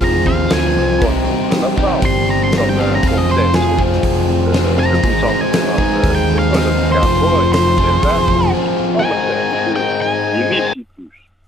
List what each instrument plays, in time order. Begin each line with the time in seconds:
Already playing: overdriven electric guitar F3 C4 F4 G#4
0.00 fingered electric bass F1, overdriven electric guitar G#4, lead electric guitar A#5, kick, open hi-hat
0.25 fingered electric bass D#2, overdriven electric guitar C4, lead electric guitar F5, kick
0.50 fingered electric bass D2, overdriven electric guitar F3 C4 F4 G#4, lead electric guitar G#5, snare, open hi-hat
0.77 fingered electric bass C2, overdriven electric guitar C4
1.01 fingered electric bass C2, overdriven electric guitar C3 G3 C4 D#4 G4, kick, open hi-hat
1.25 overdriven electric guitar C4
1.51 overdriven electric guitar G3, snare, open hi-hat
1.76 overdriven electric guitar C3 G3 C4 D#4 G4, kick
2.01 fingered electric bass G1, overdriven electric guitar G3 C4 D4 G4, kick, open hi-hat
2.05 lead electric guitar C6
2.24 overdriven electric guitar C4
2.30 lead electric guitar A#5
2.44 lead electric guitar C6
2.51 overdriven electric guitar G3, snare, open hi-hat
2.58 lead electric guitar A#5
2.69 lead electric guitar G5
2.75 overdriven electric guitar C4 D4 G4
2.80 overdriven electric guitar G3 C4, lead electric guitar F5
2.95 lead electric guitar A#5
3.02 fingered electric bass F1, overdriven electric guitar F3 C4 F4 G#4, kick, open hi-hat
3.08 lead electric guitar F5
3.18 lead electric guitar D#5
3.28 overdriven electric guitar C4, lead electric guitar C5
3.54 overdriven electric guitar F3, lead electric guitar G#4, snare, open hi-hat
3.77 overdriven electric guitar F3 C4 F4 G#4, kick
3.93 snare
4.03 fingered electric bass F1, overdriven electric guitar G#4, kick, open hi-hat
4.29 overdriven electric guitar C4
4.53 overdriven electric guitar F3 C4 F4 G#4, snare, open hi-hat
4.77 overdriven electric guitar C4, lead electric guitar A#5
4.93 snare
5.03 fingered electric bass G#1, overdriven electric guitar G#3 C4 D#4 G#4, kick, open hi-hat
5.28 overdriven electric guitar C4, lead electric guitar A#5
5.41 lead electric guitar G#5
5.53 overdriven electric guitar G#3, snare, open hi-hat
5.76 overdriven electric guitar C4 D#4 G#4, kick
5.80 overdriven electric guitar G#3
6.03 fingered electric bass D#2, overdriven electric guitar G#4, kick, open hi-hat
6.15 lead electric guitar G5
6.29 overdriven electric guitar C4
6.39 lead electric guitar F5
6.52 overdriven electric guitar G#3 C4 D#4 G#4, snare, open hi-hat
6.77 overdriven electric guitar C4
6.92 lead electric guitar C5
7.02 fingered electric bass F1, overdriven electric guitar F3 C4 F4 G#4, kick, open hi-hat
7.29 overdriven electric guitar C4
7.53 overdriven electric guitar F3, lead electric guitar C5, snare, open hi-hat
7.77 overdriven electric guitar F3 C4 F4 G#4, kick
8.02 fingered electric bass F1, overdriven electric guitar G#4, kick, open hi-hat
8.27 overdriven electric guitar C4, kick
8.51 overdriven electric guitar F3 C4 F4 G#4
8.77 overdriven electric guitar C4
8.99 overdriven electric guitar G#2 D#3 G#3 C4 D#4, tonewheel organ C5 D#5, lead electric guitar G#5
9.04 tonewheel organ G#4
9.27 overdriven electric guitar G#3 C4 D#4
9.51 overdriven electric guitar G#2 D#3 G#3 C4 D#4
9.76 overdriven electric guitar G#3 C4 D#4, lead electric guitar G5
10.01 lead electric guitar G#5
10.51 overdriven electric guitar D#3 G#3 C4 D#4